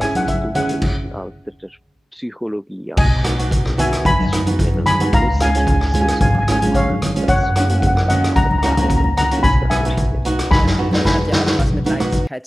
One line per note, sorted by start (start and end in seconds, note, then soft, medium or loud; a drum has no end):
0.01 0.34 C#4 medium
0.01 0.34 E4 medium
0.01 0.34 G#4 medium
0.01 0.16 G#5 medium
0.01 cross-stick medium
0.01 closed hi-hat medium
0.15 0.29 F#5 medium
0.15 closed hi-hat medium
0.15 high conga medium
0.28 0.56 E5 medium
0.28 kick medium
0.28 closed hi-hat medium
0.55 0.82 C#4 medium
0.55 0.82 E4 medium
0.55 0.82 G#4 medium
0.55 2.13 F#5 medium
0.55 closed hi-hat medium
0.55 low conga medium
0.69 closed hi-hat medium
0.82 kick medium
0.82 crash medium
2.97 3.94 B1 loud
2.97 3.74 D#5 medium
2.97 3.78 G#5 medium
2.97 kick loud
2.97 crash loud
3.24 3.33 B3 medium
3.24 3.33 D#4 medium
3.24 3.33 F#4 medium
3.24 cross-stick medium
3.24 closed hi-hat medium
3.38 3.63 B3 medium
3.38 3.63 D#4 medium
3.38 3.63 F#4 medium
3.38 closed hi-hat medium
3.51 kick medium
3.51 closed hi-hat medium
3.65 cross-stick medium
3.78 4.11 B3 medium
3.78 4.11 D#4 medium
3.78 4.11 F#4 medium
3.78 4.04 E5 medium
3.78 4.05 G#5 medium
3.78 closed hi-hat medium
3.78 low conga medium
3.93 cross-stick medium
3.93 closed hi-hat medium
4.05 5.01 F#2 medium
4.05 4.82 G#5 medium
4.05 4.82 B5 loud
4.05 kick loud
4.05 closed hi-hat medium
4.05 high conga medium
4.05 low conga medium
4.20 high conga medium
4.32 4.41 B3 medium
4.32 4.41 D#4 medium
4.32 4.41 F#4 medium
4.32 cross-stick medium
4.32 closed hi-hat medium
4.46 4.78 B3 medium
4.46 4.79 D#4 medium
4.46 4.79 F#4 medium
4.46 closed hi-hat medium
4.46 high conga medium
4.59 kick medium
4.59 closed hi-hat medium
4.74 high conga medium
4.86 4.98 G#5 medium
4.86 4.98 B5 loud
4.86 cross-stick medium
4.86 closed hi-hat medium
4.86 low conga medium
5.00 5.13 B3 medium
5.00 5.13 D#4 medium
5.00 5.13 F#4 medium
5.00 closed hi-hat medium
5.13 6.09 C#2 loud
5.13 5.39 F5 medium
5.13 5.41 A#5 loud
5.13 kick loud
5.13 closed hi-hat medium
5.40 5.49 G#3 medium
5.40 5.49 C#4 medium
5.40 5.49 F4 medium
5.40 5.48 F5 medium
5.40 5.49 G#5 loud
5.40 cross-stick medium
5.40 closed hi-hat medium
5.54 5.78 G#3 medium
5.54 5.78 C#4 medium
5.54 5.79 F4 medium
5.54 5.63 G#5 medium
5.54 closed hi-hat medium
5.64 5.70 G#5 medium
5.64 kick medium
5.64 closed hi-hat medium
5.72 5.79 G#5 medium
5.81 cross-stick medium
5.87 5.92 G#5 medium
5.93 6.26 G#3 medium
5.93 6.27 C#4 medium
5.93 6.27 F4 medium
5.93 6.00 G#5 medium
5.93 closed hi-hat medium
5.93 low conga medium
6.02 6.08 G#5 medium
6.08 6.16 G#5 medium
6.08 cross-stick medium
6.08 closed hi-hat medium
6.21 7.17 G#1 medium
6.21 6.28 F5 medium
6.21 6.29 G#5 medium
6.21 kick loud
6.21 closed hi-hat medium
6.21 high conga medium
6.21 low conga medium
6.30 6.37 G#5 medium
6.35 6.42 G#5 medium
6.35 high conga medium
6.43 6.51 G#5 medium
6.48 6.56 G#3 medium
6.48 6.56 C#4 medium
6.48 6.56 F4 medium
6.48 cross-stick medium
6.48 closed hi-hat medium
6.52 6.58 G#5 medium
6.59 6.94 G#3 medium
6.59 6.94 C#4 medium
6.59 6.94 F4 medium
6.59 6.67 G#5 medium
6.59 closed hi-hat medium
6.59 high conga medium
6.75 7.13 C#5 medium
6.75 7.13 F5 medium
6.75 kick medium
6.75 closed hi-hat medium
6.90 high conga medium
7.02 cross-stick medium
7.02 closed hi-hat medium
7.02 low conga medium
7.16 7.28 G#3 medium
7.16 7.29 C#4 medium
7.16 7.29 F4 medium
7.16 closed hi-hat medium
7.28 8.24 F#2 loud
7.28 7.35 C#5 medium
7.28 7.34 F#5 medium
7.28 kick loud
7.28 closed hi-hat medium
7.36 7.42 F#5 medium
7.43 7.48 F#5 medium
7.50 7.56 F#5 medium
7.55 7.64 A#3 medium
7.55 7.64 C#4 medium
7.55 7.64 F#4 medium
7.55 7.63 F#5 medium
7.55 cross-stick medium
7.55 closed hi-hat medium
7.69 7.93 A#3 medium
7.69 7.94 C#4 medium
7.69 7.94 F#4 medium
7.69 7.79 F#5 medium
7.69 closed hi-hat medium
7.80 7.86 F#5 medium
7.80 kick medium
7.80 closed hi-hat medium
7.87 7.95 F#5 medium
7.96 8.03 F#5 medium
7.96 cross-stick medium
8.08 8.42 A#3 medium
8.08 8.42 C#4 medium
8.08 8.42 F#4 medium
8.08 8.33 D#5 medium
8.08 8.35 F#5 medium
8.08 closed hi-hat medium
8.08 low conga medium
8.24 cross-stick medium
8.24 closed hi-hat medium
8.36 9.32 C#2 medium
8.36 8.43 F#5 medium
8.36 8.43 A#5 medium
8.36 kick loud
8.36 closed hi-hat medium
8.36 high conga medium
8.36 low conga medium
8.44 8.51 A#5 medium
8.51 8.57 A#5 medium
8.51 high conga medium
8.58 8.64 A#5 medium
8.63 8.71 A#3 medium
8.63 8.72 C#4 medium
8.63 8.71 F#4 medium
8.63 8.72 A#5 medium
8.63 cross-stick medium
8.63 closed hi-hat medium
8.73 9.09 A#3 medium
8.73 8.81 A#5 medium
8.73 closed hi-hat medium
8.77 9.09 C#4 medium
8.77 9.09 F#4 medium
8.77 high conga medium
8.82 8.87 A#5 medium
8.89 8.96 A#5 medium
8.89 kick medium
8.89 closed hi-hat medium
8.97 9.03 A#5 medium
9.04 9.11 A#5 medium
9.04 high conga medium
9.17 9.42 F#5 medium
9.17 9.45 A#5 medium
9.17 cross-stick medium
9.17 closed hi-hat medium
9.17 low conga medium
9.31 9.44 A#3 medium
9.31 9.44 C#4 medium
9.31 9.44 F#4 medium
9.31 closed hi-hat medium
9.43 10.40 B1 loud
9.43 9.68 G#5 medium
9.43 9.71 B5 loud
9.43 kick loud
9.43 closed hi-hat medium
9.43 low conga medium
9.70 9.79 B3 medium
9.70 9.79 D#4 medium
9.70 9.79 F#4 medium
9.70 10.47 E5 medium
9.70 10.47 G#5 medium
9.70 cross-stick medium
9.70 closed hi-hat medium
9.70 high conga medium
9.85 10.09 B3 medium
9.85 10.09 D#4 medium
9.85 10.09 F#4 medium
9.85 closed hi-hat medium
9.97 kick medium
9.97 closed hi-hat medium
10.25 10.57 B3 medium
10.25 10.57 D#4 medium
10.25 10.57 F#4 medium
10.25 closed hi-hat medium
10.39 cross-stick medium
10.39 closed hi-hat medium
10.51 11.47 F#2 medium
10.51 11.01 G#5 medium
10.51 11.04 B5 medium
10.51 kick loud
10.51 snare medium
10.51 high conga medium
10.64 snare medium
10.64 high conga medium
10.78 10.87 B3 medium
10.78 10.87 D#4 medium
10.78 10.87 F#4 medium
10.91 11.24 B3 medium
10.91 11.24 D#4 medium
10.91 11.24 F#4 medium
10.91 snare medium
10.91 high conga medium
11.05 11.44 G#5 medium
11.05 11.43 B5 medium
11.05 kick medium
11.05 snare medium
11.18 high conga medium
11.32 snare loud
11.32 low conga medium
11.46 11.59 B3 medium
11.46 11.59 D#4 medium
11.46 11.59 F#4 medium
11.46 snare medium
11.59 12.27 B1 medium
11.59 kick loud
11.59 closed hi-hat medium
11.73 high conga medium
11.85 11.94 B3 medium
11.85 11.94 D#4 medium
11.85 11.94 F#4 medium
11.85 closed hi-hat medium
11.85 high conga medium
12.00 12.24 B3 medium
12.00 12.24 D#4 medium
12.00 12.24 F#4 medium
12.00 cross-stick medium
12.00 closed hi-hat medium
12.12 kick medium
12.12 closed hi-hat medium